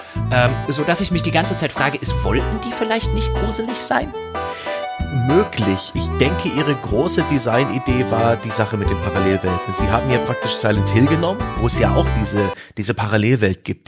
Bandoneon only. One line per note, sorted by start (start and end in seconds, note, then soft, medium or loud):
0.15 0.23 E4 medium
0.24 0.49 F#4 medium
0.48 0.65 G4 medium
0.65 0.81 C5 medium
0.81 0.97 B4 medium
0.97 1.03 D5 medium
1.03 1.10 E5 medium
1.11 1.57 D5 medium
2.09 2.25 B4 loud
2.24 2.39 A4 medium
2.41 2.57 G4 medium
2.57 2.72 F#4 medium
2.74 2.89 A4 medium
2.90 3.05 B4 medium
3.04 3.65 A4 medium
4.03 4.11 G4 medium
4.13 4.37 A4 medium
4.36 4.52 B4 medium
4.52 4.68 E5 medium
4.67 4.83 D5 loud
4.82 5.42 F#5 medium
5.96 6.04 E4 medium
6.04 6.11 F#4 medium
6.11 6.27 G4 medium
6.29 6.44 B4 medium
6.46 6.60 A4 medium
6.62 6.85 G4 medium
6.85 6.92 F#4 medium
6.94 7.70 E4 medium
7.55 7.89 F#4 medium
7.87 8.33 D4 medium
7.87 7.97 G4 medium
7.99 8.09 G4 medium
8.10 8.21 G4 medium
8.21 8.37 A4 medium
8.39 8.54 C5 medium
8.55 8.70 B4 medium
8.70 8.86 A4 medium
8.84 9.28 G4 medium
8.84 9.01 B4 medium
9.01 9.17 C5 medium
9.16 9.32 D5 medium
9.32 9.39 E5 loud
9.47 9.80 F#4 loud
9.78 10.23 D4 medium
9.78 10.11 G4 loud
10.12 10.28 A4 loud
10.28 10.44 C5 loud
10.43 10.59 B4 loud
10.59 10.75 A4 medium
10.75 11.21 D4 medium
10.75 10.92 B4 medium
10.93 11.08 G4 medium
11.10 11.17 A4 medium
11.26 11.42 B4 medium
11.41 11.75 F#4 medium
11.75 12.20 E4 medium
11.75 12.08 G4 medium
12.06 12.23 A4 medium
12.24 12.40 C5 medium
12.37 12.54 B4 loud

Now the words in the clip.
Ähm, so dass ich mich die ganze Zeit frage, ist, wollten die vielleicht nicht gruselig sein? Möglich. Ich denke, ihre große Designidee war die Sache mit den Parallelwelten. Sie haben ja praktisch Silent Hill genommen, wo es ja auch diese, diese Parallelwelt gibt,